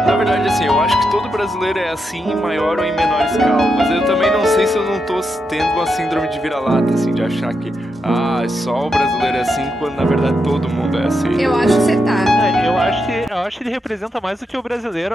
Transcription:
0.05 3.37 G#2 soft
0.05 2.24 G#3 soft
0.05 3.37 B3 soft
0.05 3.37 F#4 medium
0.05 0.33 F5 medium
0.27 0.57 F#5 medium
0.48 0.68 G#5 medium
0.69 0.85 A#5 medium
0.91 1.23 B5 medium
2.25 3.37 G#3 soft
2.25 3.38 D#4 medium
2.58 2.83 B4 medium
2.78 3.06 D#5 medium
2.98 3.17 G#5 medium
3.20 3.35 F5 medium
3.31 6.66 B2 medium
3.31 6.67 A3 soft
3.38 6.69 C#4 medium
3.38 6.71 D#4 medium
3.38 3.65 F#5 loud
3.59 3.88 G#5 medium
3.80 3.99 F5 medium
4.01 4.17 C#5 medium
4.23 4.48 D#5 loud
4.43 4.61 A4 loud
5.60 5.86 G#5 medium
5.86 6.13 F#5 medium
6.16 7.39 D#5 medium
6.66 9.99 A#2 soft
6.66 8.04 F3 soft
6.66 10.01 G#3 soft
6.72 10.02 C#4 medium
8.05 10.00 F3 soft
8.05 10.01 A#3 soft
8.92 9.18 G#5 loud
9.20 9.46 F#5 medium
9.48 10.71 F5 medium
9.99 11.66 F2 medium
9.99 11.66 D#3 soft
9.99 11.64 G#3 medium
10.04 11.68 B3 medium
10.84 11.22 C#4 soft
11.05 11.40 D#4 medium
11.26 11.51 F4 soft
11.45 11.74 G#4 medium
11.64 13.28 A#2 medium
11.64 13.28 G#3 medium
11.64 13.28 D4 medium
11.69 13.28 F#4 medium
12.26 12.51 G#5 loud
12.54 12.78 F#5 medium
12.77 12.86 E5 medium
12.81 13.28 F5 medium

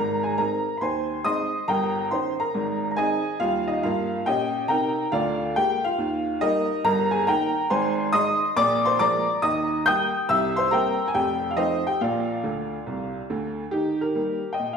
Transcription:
0.00 0.32 G#1 medium
0.00 0.32 G#2 medium
0.00 0.22 A#4 medium
0.00 0.23 A#5 medium
0.23 0.38 G#4 soft
0.23 0.39 G#5 medium
0.38 0.62 G#3 soft
0.38 0.62 C4 soft
0.38 0.62 D#4 soft
0.38 0.74 A#4 medium
0.38 0.77 A#5 medium
0.77 1.18 D#2 medium
0.77 1.18 D#3 medium
0.77 0.82 B5 soft
0.77 1.24 C6 medium
0.82 1.22 C5 medium
0.82 1.22 G#5 medium
1.25 1.49 G#3 soft
1.25 1.49 C4 soft
1.25 1.49 D#4 medium
1.25 1.65 D#5 medium
1.25 1.65 C6 medium
1.25 1.68 D#6 loud
1.68 2.05 G1 medium
1.68 2.05 G2 medium
1.68 2.09 A#4 medium
1.68 2.09 G5 medium
1.68 2.11 A#5 medium
2.11 2.35 D#3 soft
2.11 2.35 C#4 soft
2.11 2.35 D#4 soft
2.11 2.39 C5 medium
2.11 2.40 C6 medium
2.40 2.89 A#4 medium
2.40 2.90 A#5 medium
2.54 2.91 G#1 medium
2.54 2.91 G#2 medium
2.91 2.97 A#5 medium
2.97 3.21 D#3 soft
2.97 3.21 C4 soft
2.97 3.21 D#4 soft
2.97 3.37 G#4 medium
2.97 3.38 D#5 medium
2.97 3.40 G#5 medium
3.40 3.75 D#2 medium
3.40 3.76 G3 medium
3.40 3.67 F4 medium
3.40 3.68 F5 medium
3.67 3.82 D#4 soft
3.67 3.83 D#5 medium
3.83 4.18 G2 medium
3.83 4.19 A#3 medium
3.83 4.24 F4 medium
3.83 4.26 F5 medium
4.26 4.61 A#2 medium
4.26 4.62 C#4 medium
4.26 4.67 G4 medium
4.26 4.67 D#5 medium
4.26 4.68 G5 medium
4.68 5.03 C3 medium
4.68 5.05 D#4 medium
4.68 5.10 A#4 medium
4.68 5.10 G5 medium
4.68 5.12 A#5 medium
5.12 5.49 D2 medium
5.12 5.49 D3 medium
5.12 5.53 F4 medium
5.12 5.53 D5 medium
5.12 5.55 F5 medium
5.56 5.80 G#3 soft
5.56 5.80 A#3 medium
5.56 5.83 G4 medium
5.56 5.84 G5 medium
5.84 6.38 F4 medium
5.84 6.42 F5 medium
5.98 6.35 D#2 medium
5.98 6.35 D#3 medium
6.41 6.65 G3 medium
6.41 6.66 A#3 medium
6.41 6.82 D#4 medium
6.41 6.82 A#4 medium
6.41 6.84 D#5 loud
6.84 7.21 G1 medium
6.84 7.21 G2 medium
6.84 7.11 A#4 medium
6.84 7.13 A#5 loud
7.11 7.26 G#4 medium
7.11 7.27 G#5 medium
7.27 7.51 D#3 soft
7.27 7.51 A#3 soft
7.27 7.51 D#4 soft
7.27 7.68 A#4 medium
7.27 7.68 G5 medium
7.27 7.70 A#5 loud
7.70 8.07 G#1 medium
7.70 8.07 G#2 medium
7.70 8.11 C5 medium
7.70 8.11 G#5 medium
7.70 8.13 C6 medium
8.13 8.37 D#3 medium
8.13 8.37 G#3 medium
8.13 8.37 D#4 medium
8.13 8.54 D#5 medium
8.13 8.54 C6 medium
8.13 8.56 D#6 loud
8.56 8.93 A#1 medium
8.56 8.93 A#2 medium
8.56 8.83 D5 loud
8.56 8.85 D6 loud
8.85 9.00 C5 medium
8.85 9.00 C6 loud
8.99 9.23 F3 medium
8.99 9.24 G#3 medium
8.99 9.24 A#3 medium
8.99 9.40 D5 medium
8.99 9.40 A#5 medium
8.99 9.43 D6 loud
9.42 9.79 D#2 medium
9.42 9.79 D#3 medium
9.42 9.83 D#5 medium
9.42 9.83 A#5 medium
9.42 9.86 D#6 loud
9.86 10.10 G3 medium
9.86 10.10 A#3 medium
9.86 10.27 G5 medium
9.86 10.27 D#6 medium
9.86 10.29 G6 loud
10.29 10.66 C2 medium
10.29 10.66 C3 medium
10.29 10.56 E5 medium
10.29 10.57 E6 loud
10.56 10.71 C5 medium
10.56 10.72 C6 loud
10.71 10.95 G3 medium
10.71 10.96 A#3 soft
10.71 10.96 C4 medium
10.71 11.05 A#4 medium
10.71 11.05 G5 medium
10.71 11.07 A#5 medium
11.08 11.15 G#5 medium
11.14 11.51 F1 medium
11.14 11.51 F2 medium
11.14 11.48 G4 medium
11.14 11.50 G5 medium
11.51 11.58 F5 medium
11.57 11.81 F3 soft
11.57 11.81 A3 soft
11.57 11.81 C4 medium
11.57 11.85 D#4 medium
11.57 11.84 C5 medium
11.57 11.86 D#5 medium
11.87 12.01 G4 soft
11.87 12.01 G5 medium
12.01 12.38 A#1 medium
12.01 12.38 A#2 medium
12.01 13.27 F4 medium
12.01 13.27 D5 medium
12.01 13.30 F5 medium
12.44 12.76 D2 medium
12.44 12.76 D3 medium
12.86 13.19 C2 medium
12.86 13.19 C3 medium
13.30 13.62 D2 medium
13.30 13.62 D3 medium
13.71 14.09 D#3 medium
13.71 14.00 D#4 medium
13.71 14.01 G4 medium
14.01 14.49 G4 medium
14.01 14.52 A#4 medium
14.15 14.39 G3 soft
14.15 14.39 A#3 soft
14.15 14.40 D#4 soft
14.53 14.73 D#5 soft
14.53 14.74 G5 medium
14.59 14.77 A#2 medium
14.73 14.77 F5 medium

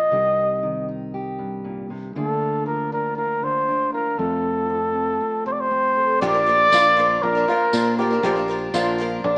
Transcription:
0.00 0.12 F2 soft
0.00 0.12 F4 soft
0.00 0.88 D#5 medium
0.11 2.12 C2 medium
0.11 0.62 C3 medium
0.11 2.13 C4 soft
0.11 0.87 D#4 soft
0.11 1.13 G4 soft
0.63 2.16 D#3 soft
0.89 2.13 D#4 soft
1.14 2.13 G4 medium
1.39 2.12 G2 soft
1.64 1.90 A#2 soft
1.90 2.15 C3 soft
2.15 4.15 D2 medium
2.15 3.41 D3 medium
2.15 4.16 A#3 soft
2.15 2.91 D4 soft
2.15 3.18 F4 medium
2.15 2.63 A4 medium
2.66 4.69 F3 soft
2.66 2.90 A#4 medium
2.93 3.67 D4 soft
2.93 3.16 A#4 medium
3.17 3.94 F4 soft
3.17 3.45 A#4 medium
3.42 4.16 D3 soft
3.42 3.92 C5 medium
3.68 4.16 D4 soft
3.93 5.96 F4 soft
3.93 4.20 A#4 medium
4.18 6.21 F2 medium
4.18 5.19 F2 medium
4.18 6.19 A3 soft
4.18 4.94 C4 soft
4.18 5.46 A4 medium
4.69 6.19 F3 soft
4.95 5.19 C4 soft
5.20 5.70 C4 soft
5.45 6.18 C3 soft
5.45 5.54 C5 medium
5.52 5.62 D5 medium
5.60 6.21 C5 medium
5.71 6.22 C4 soft
5.97 6.19 A4 soft
6.21 6.66 A#1 medium
6.21 6.34 A#2 medium
6.21 6.34 D3 medium
6.21 6.35 F3 medium
6.21 6.35 A#3 medium
6.21 6.34 D4 medium
6.21 6.72 G4 medium
6.21 6.33 A#4 medium
6.21 7.24 D5 loud
6.34 6.45 F3 soft
6.34 6.46 A#3 soft
6.34 6.47 D4 soft
6.34 6.47 A#4 soft
6.46 6.72 F3 medium
6.46 6.73 A#3 medium
6.46 6.73 D4 medium
6.46 6.73 A#4 medium
6.72 7.17 A#1 loud
6.72 6.97 A#2 medium
6.72 6.98 D3 medium
6.72 6.95 F3 medium
6.72 6.97 A#3 medium
6.72 6.98 D4 medium
6.72 7.22 F4 medium
6.72 6.99 A#4 medium
6.72 tambourine medium
6.97 7.35 F3 medium
6.97 7.36 A#3 medium
6.97 7.35 D4 medium
6.97 7.34 A#4 medium
7.22 7.45 A#1 medium
7.22 7.48 D4 medium
7.22 7.97 A#4 medium
7.35 7.47 F3 soft
7.35 7.48 A#3 soft
7.35 7.49 D4 soft
7.35 7.48 A#4 soft
7.48 7.73 F3 medium
7.48 7.73 A#3 medium
7.48 7.74 D4 medium
7.48 7.98 F4 medium
7.48 7.74 A#4 medium
7.73 8.18 A#2 medium
7.73 7.99 A#2 medium
7.73 7.99 D3 medium
7.73 7.97 F3 medium
7.73 7.99 A#3 medium
7.73 7.99 D4 medium
7.73 8.00 A#4 medium
7.73 tambourine medium
7.98 8.11 F3 medium
7.98 8.12 A#3 medium
7.98 8.11 D4 medium
7.98 8.23 G4 medium
7.98 8.70 A#4 medium
7.98 8.09 A#4 medium
8.10 8.23 F3 soft
8.10 8.23 A#3 soft
8.10 8.24 D4 soft
8.10 8.23 A#4 medium
8.23 8.68 A#1 loud
8.23 8.36 A#2 medium
8.23 8.37 D3 medium
8.23 8.37 F3 medium
8.23 8.37 A#3 medium
8.23 8.36 D4 medium
8.23 8.73 G4 medium
8.23 8.35 A#4 medium
8.36 8.47 F3 soft
8.36 8.48 A#3 soft
8.36 8.49 D4 soft
8.36 8.49 A#4 soft
8.48 8.74 F3 medium
8.48 8.74 A#3 medium
8.48 8.75 D4 medium
8.48 8.75 A#4 medium
8.74 9.18 A#1 loud
8.74 8.99 A#2 medium
8.74 9.00 D3 medium
8.74 8.97 F3 medium
8.74 8.98 A#3 medium
8.74 8.99 D4 loud
8.74 9.24 F4 medium
8.74 9.00 A#4 medium
8.74 tambourine medium
8.98 9.37 F3 medium
8.98 9.37 A#3 medium
8.98 9.36 D4 medium
8.98 9.35 A#4 medium
9.24 9.37 A#1 medium
9.24 9.37 D4 medium

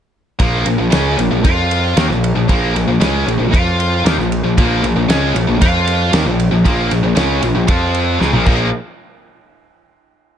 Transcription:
0.39 0.64 A#1 medium
0.39 0.63 A#2 medium
0.39 0.64 F3 loud
0.39 0.65 A#3 loud
0.39 kick loud
0.39 ride loud
0.65 0.78 A#1 medium
0.65 0.77 A#2 medium
0.65 0.78 F3 medium
0.65 ride medium
0.78 0.91 A#1 medium
0.78 0.90 A#2 medium
0.78 0.90 F3 medium
0.90 1.17 C#2 medium
0.90 1.17 C#3 medium
0.90 1.17 G#3 loud
0.90 1.17 C#4 loud
0.90 snare loud
0.90 ride loud
1.18 1.31 A#1 medium
1.18 1.30 A#2 medium
1.18 1.30 F3 medium
1.18 ride medium
1.31 1.44 A#1 medium
1.31 1.43 A#2 medium
1.31 1.43 F3 medium
1.43 1.93 F2 medium
1.43 1.95 F3 medium
1.43 1.96 C4 loud
1.43 1.96 F4 loud
1.43 kick loud
1.43 ride loud
1.71 ride medium
1.97 2.09 D#2 medium
1.97 2.09 D#3 medium
1.97 2.09 A#3 loud
1.97 snare loud
1.97 ride loud
2.09 2.34 A#1 medium
2.09 2.30 A#2 medium
2.09 2.31 F3 medium
2.09 snare soft
2.24 ride medium
2.36 2.48 A#1 medium
2.36 2.47 A#2 medium
2.36 2.47 F3 medium
2.48 2.73 A#1 medium
2.48 2.73 A#2 medium
2.48 2.74 F3 loud
2.48 2.74 A#3 medium
2.48 kick loud
2.48 ride loud
2.75 2.87 A#1 medium
2.75 2.86 A#2 medium
2.75 2.87 F3 medium
2.75 ride medium
2.87 3.00 A#1 medium
2.87 2.99 A#2 medium
2.87 3.00 F3 medium
3.00 3.25 C#2 medium
3.00 3.26 C#3 medium
3.00 3.26 G#3 loud
3.00 3.26 C#4 loud
3.00 snare loud
3.00 ride loud
3.26 3.39 A#1 medium
3.26 3.38 A#2 medium
3.26 3.38 F3 medium
3.26 ride medium
3.39 3.52 A#1 medium
3.39 3.52 A#2 medium
3.39 3.52 F3 medium
3.52 4.02 F2 medium
3.52 4.04 F3 loud
3.52 4.04 C4 loud
3.52 4.04 F4 loud
3.52 kick loud
3.52 ride medium
3.80 ride medium
4.04 4.17 D#2 medium
4.04 4.17 D#3 loud
4.04 4.17 A#3 loud
4.04 snare loud
4.04 ride loud
4.18 4.42 A#1 medium
4.18 4.39 A#2 medium
4.18 4.39 F3 medium
4.18 snare soft
4.32 ride medium
4.44 4.56 A#1 medium
4.44 4.56 A#2 medium
4.44 4.56 F3 medium
4.57 4.82 A#1 loud
4.57 4.81 A#2 loud
4.57 4.82 F3 loud
4.57 4.83 A#3 loud
4.57 kick loud
4.57 ride loud
4.83 4.95 A#1 medium
4.83 4.95 A#2 medium
4.83 4.95 F3 medium
4.83 ride medium
4.96 5.08 A#1 medium
4.96 5.08 A#2 medium
4.96 5.09 F3 medium
5.08 5.33 C#2 medium
5.08 5.34 C#3 medium
5.08 5.34 G#3 loud
5.08 5.34 C#4 loud
5.08 snare loud
5.08 ride loud
5.35 5.47 A#1 medium
5.35 5.46 A#2 medium
5.35 5.47 F3 medium
5.35 ride medium
5.47 5.60 A#1 medium
5.47 5.61 A#2 medium
5.47 5.61 F3 medium
5.61 6.10 F2 medium
5.61 6.12 F3 medium
5.61 6.12 C4 loud
5.61 6.12 F4 loud
5.61 kick loud
5.61 ride loud
5.87 ride medium
6.13 6.25 D#2 medium
6.13 6.25 D#3 loud
6.13 6.25 A#3 loud
6.13 snare loud
6.13 ride loud
6.26 6.50 A#1 medium
6.26 6.47 A#2 medium
6.26 6.47 F3 medium
6.40 ride medium
6.51 6.64 A#1 medium
6.51 6.63 A#2 medium
6.51 6.64 F3 medium
6.65 6.89 A#1 loud
6.65 6.89 A#2 loud
6.65 6.89 F3 loud
6.65 6.90 A#3 loud
6.65 kick loud
6.65 ride loud
6.90 7.03 A#1 medium
6.90 7.02 A#2 medium
6.90 7.02 F3 medium
6.90 ride medium
7.03 7.16 A#1 medium
7.03 7.15 A#2 medium
7.03 7.15 F3 medium
7.15 7.41 C#2 medium
7.15 7.41 C#3 loud
7.15 7.41 G#3 loud
7.15 7.42 C#4 loud
7.15 snare loud
7.15 ride loud
7.41 7.55 A#1 medium
7.41 7.54 A#2 medium
7.41 7.54 F3 medium
7.41 ride medium
7.55 7.68 A#1 medium
7.55 7.67 A#2 medium
7.55 7.66 F3 medium
7.67 8.17 F2 medium
7.67 8.19 F3 medium
7.67 8.19 C4 medium
7.67 8.20 F4 loud
7.67 kick loud
7.67 ride loud
7.95 ride medium
8.20 8.33 C#2 medium
8.20 8.32 C#3 loud
8.20 8.33 G#3 loud
8.20 snare medium
8.33 8.46 A#1 medium
8.33 8.45 A#2 loud
8.33 8.45 F3 loud
8.33 mid tom medium
8.46 8.71 A#1 loud
8.46 8.67 A#2 loud
8.46 8.67 F3 medium
8.46 8.68 A#3 medium
8.46 kick loud
8.46 crash medium

